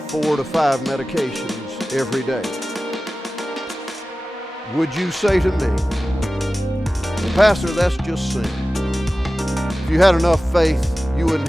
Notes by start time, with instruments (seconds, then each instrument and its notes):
Already playing: analog synth pad A#3 D#4 C5, ambient pad D#4 C5 A#5, riser
0.09 closed hi-hat
0.23 analog synth pad A#4, snare, closed hi-hat
0.54 snare, closed hi-hat
0.72 closed hi-hat
0.86 snare, closed hi-hat
1.17 tine electric piano D4 D#4 G4 A#4, lead electric guitar A#4, snare, shaker
1.36 lead electric guitar A#4, closed hi-hat
1.49 snare, closed hi-hat
1.81 snare, closed hi-hat
1.90 closed hi-hat
1.99 closed hi-hat
2.12 snare, closed hi-hat
2.44 tine electric piano D4 D#4 G4 A#4, lead electric guitar A#4, snare, closed hi-hat, shaker
2.53 shaker
2.62 lead electric guitar A#4, closed hi-hat, shaker
2.69 shaker
2.75 tine electric piano D4 D#4 G4 A#4, lead electric guitar A#4, snare, closed hi-hat
2.93 lead electric guitar A#4, snare
3.07 snare, closed hi-hat
3.25 snare, closed hi-hat
3.38 tine electric piano D4 D#4 G4 A#4, lead electric guitar A#4, snare, closed hi-hat
3.56 lead electric guitar A#4, snare
3.70 snare, shaker
3.88 snare, closed hi-hat
3.91 closed hi-hat
3.95 closed hi-hat
3.98 closed hi-hat
4.96 snare
5.14 snare
5.28 analog synth bass C2, analog synth pad A#3 C4 C5, tine electric piano D4 D#4 G4 A#4, kick, closed hi-hat, sub drop
5.60 closed hi-hat
5.78 kick, closed hi-hat
5.91 snare, closed hi-hat
6.23 slap bass G2, tine electric piano D4 D#4 G4 A#4, lead electric guitar A#4, shaker
6.41 lead electric guitar A#4, closed hi-hat
6.54 closed hi-hat
6.86 slap bass F2, tine electric piano D4 D#4 G4 A#4, kick, closed hi-hat
6.95 closed hi-hat
7.04 tine electric piano D4 D#4 G4 A#4, lead electric guitar A#4, closed hi-hat
7.17 snare, closed hi-hat
7.23 snare
7.28 snare
7.35 cross-stick, snare
7.38 snare
7.45 snare
7.49 slap bass C2, closed hi-hat, shaker
7.54 closed hi-hat
7.58 closed hi-hat
7.63 closed hi-hat
7.67 lead electric guitar G4, closed hi-hat
7.71 closed hi-hat
7.74 closed hi-hat
7.77 closed hi-hat
7.81 lead electric guitar G4, kick, closed hi-hat
7.99 slap bass C2
8.30 closed hi-hat
8.44 slap bass C2, snare, closed hi-hat
8.75 tine electric piano D4 D#4 G4 A#4, lead electric guitar G4, shaker
8.94 closed hi-hat
9.07 analog synth bass C2, kick, closed hi-hat
9.25 slap bass C2, cross-stick
9.38 tine electric piano D4 D#4 G4 A#4, closed hi-hat
9.48 closed hi-hat
9.56 tine electric piano D4 D#4 G4 A#4, closed hi-hat
9.70 snare, closed hi-hat
9.88 analog synth bass C2
10.02 cross-stick, closed hi-hat, shaker
10.20 closed hi-hat
10.33 analog synth bass C2, kick, closed hi-hat
10.65 closed hi-hat
10.83 kick, closed hi-hat
10.97 closed hi-hat
11.28 slap bass G2, tine electric piano D4 D#4 G4 A#4, lead electric guitar A#4, shaker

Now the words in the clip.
four to five medications every day. Would you say to me, Well, Pastor, that's just sin. If you had enough faith, you wouldn't